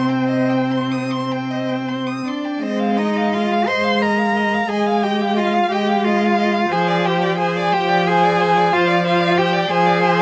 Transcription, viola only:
0.00 2.21 C4 soft
2.62 3.56 G#3 medium
3.69 4.57 G#3 soft
4.69 5.58 G#3 soft
5.69 6.59 G#3 medium
6.70 7.60 F3 medium
7.73 8.61 F3 medium
8.74 9.58 F3 medium
9.70 10.21 F3 medium

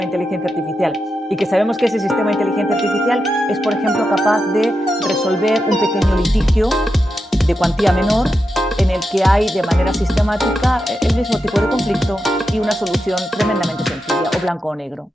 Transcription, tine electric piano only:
0.00 2.08 D#4 medium
0.00 2.08 F4 medium
0.00 2.08 G#4 medium
0.00 2.08 C5 medium
2.10 3.93 C4 medium
2.10 3.93 D4 medium
2.10 3.93 G#4 medium
2.10 3.93 A#4 medium
3.94 6.00 D4 medium
3.94 6.00 F4 medium
3.94 6.00 G4 medium
3.94 6.00 A#4 medium
6.02 6.18 D#4 medium
6.02 6.18 F4 medium
6.02 6.18 G#4 medium
6.02 6.18 C5 medium
6.71 6.81 D#4 medium
6.71 6.81 F4 medium
6.71 6.81 G#4 medium
6.71 6.81 C5 loud
7.87 8.02 D#4 medium
7.87 8.02 F4 medium
7.87 8.02 G#4 medium
7.87 8.02 C5 medium
8.56 8.66 D#4 medium
8.56 8.66 F4 medium
8.56 8.66 G#4 medium
8.56 8.66 C5 loud
9.71 9.87 C4 medium
9.71 9.87 D4 medium
9.71 9.87 G#4 medium
9.71 9.87 A#4 medium
10.40 10.51 C4 medium
10.40 10.51 D4 medium
10.40 10.51 G#4 medium
10.40 10.51 A#4 loud
11.56 11.72 D4 medium
11.56 11.72 F4 medium
11.56 11.72 G4 medium
11.56 11.72 A#4 loud
12.25 12.35 D4 medium
12.25 12.35 F4 medium
12.25 12.35 G4 medium
12.25 12.35 A#4 loud
13.41 13.56 D#4 medium
13.41 13.56 F4 medium
13.41 13.56 G#4 medium
13.41 13.56 C5 medium
14.10 14.20 D#4 medium
14.10 14.20 F4 medium
14.10 14.20 G#4 medium
14.10 14.20 C5 loud

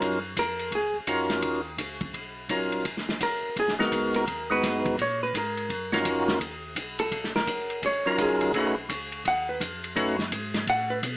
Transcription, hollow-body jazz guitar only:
0.39 0.71 A#4 loud
0.75 0.95 G#4 medium
3.23 3.55 A#4 medium
3.60 3.72 G#4 medium
4.16 4.48 A#4 medium
4.52 4.96 B4 medium
5.02 5.22 C#5 medium
5.23 5.35 B4 medium
5.37 5.90 A#4 medium
7.00 7.32 A4 medium
7.36 7.80 A#4 medium
7.86 8.07 C#5 medium
8.07 8.19 A#4 medium
8.21 8.74 G#4 medium
9.28 9.49 F#5 medium
9.49 9.61 B4 medium
10.70 10.91 F#5 loud
10.90 10.98 B4 medium

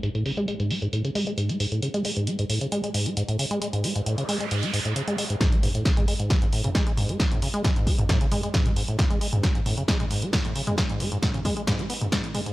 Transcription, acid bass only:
0.03 0.10 G#2 medium
0.15 0.24 A2 medium
0.26 0.32 C#3 medium
0.37 0.46 G#3 loud
0.48 0.54 G#3 medium
0.60 0.72 G#2 medium
0.70 0.80 G#3 medium
0.82 0.88 G#2 medium
0.93 1.03 A2 medium
1.05 1.10 C#3 medium
1.15 1.25 G#3 loud
1.27 1.33 G#3 medium
1.38 1.51 G#2 medium
1.49 1.58 G#3 medium
1.60 1.66 G#2 medium
1.72 1.81 A2 medium
1.82 1.89 C#3 medium
1.94 2.03 G#3 loud
2.05 2.11 G#3 medium
2.17 2.29 G#2 medium
2.27 2.37 G#3 medium
2.39 2.45 G#2 medium
2.50 2.59 A2 medium
2.61 2.67 C#3 medium
2.72 2.82 G#3 loud
2.84 2.90 G#3 medium
2.94 3.08 G#2 medium
3.06 3.15 G#3 medium
3.17 3.23 G#2 medium
3.29 3.37 A2 medium
3.39 3.46 C#3 medium
3.51 3.60 G#3 loud
3.62 3.68 G#3 medium
3.73 3.85 G#2 medium
3.84 3.94 G#3 medium
3.96 4.01 G#2 medium
4.06 4.16 A2 medium
4.18 4.24 C#3 medium
4.29 4.38 G#3 loud
4.40 4.46 G#3 medium
4.51 4.64 G#2 medium
4.63 4.72 G#3 medium
4.74 4.80 G#2 medium
4.85 4.94 A2 medium
4.96 5.02 C#3 medium
5.08 5.16 G#3 loud
5.18 5.25 G#3 medium
5.30 5.36 G#2 medium
5.41 5.54 G#2 medium
5.52 5.61 G#3 medium
5.63 5.69 G#2 medium
5.75 5.84 A2 medium
5.85 5.92 C#3 medium
5.97 6.06 G#3 loud
6.08 6.14 G#3 medium
6.19 6.32 G#2 medium
6.30 6.40 G#3 medium
6.42 6.48 G#2 medium
6.53 6.62 A2 medium
6.64 6.70 C#3 medium
6.75 6.85 G#3 loud
6.87 6.93 G#3 medium
6.97 7.11 G#2 medium
7.09 7.18 G#3 medium
7.20 7.26 G#2 medium
7.31 7.40 A2 medium
7.42 7.49 C#3 medium
7.54 7.63 G#3 loud
7.65 7.71 G#3 medium
7.76 7.88 G#2 medium
7.87 7.97 G#3 medium
7.99 8.05 G#2 medium
8.09 8.19 A2 medium
8.21 8.27 C#3 medium
8.32 8.41 G#3 loud
8.43 8.49 G#3 medium
8.54 8.67 G#2 medium
8.66 8.75 G#3 medium
8.76 8.83 G#2 medium
8.88 8.97 A2 medium
8.99 9.05 C#3 medium
9.10 9.19 G#3 loud
9.21 9.28 G#3 medium
9.33 9.45 G#2 medium
9.43 9.53 G#3 medium
9.55 9.61 G#2 medium
9.66 9.75 A2 medium
9.77 9.83 C#3 medium
9.88 9.98 G#3 loud
10.00 10.06 G#3 medium
10.11 10.24 G#2 medium
10.22 10.31 G#3 medium
10.33 10.40 G#2 medium
10.45 10.54 A2 medium
10.55 10.62 C#3 medium
10.67 10.76 G#3 loud
10.78 10.84 G#3 medium
10.89 11.02 G#2 medium
11.00 11.10 G#3 medium
11.12 11.18 G#2 medium
11.23 11.32 A2 medium
11.34 11.40 C#3 medium
11.45 11.55 G#3 loud
11.57 11.63 G#3 medium
11.67 11.81 G#2 medium
11.79 11.88 G#3 medium
11.90 11.94 B3 medium
12.01 12.07 G#2 medium
12.12 12.25 G#2 medium
12.24 12.33 A2 medium
12.34 12.41 G#3 loud
12.46 12.53 G#2 medium

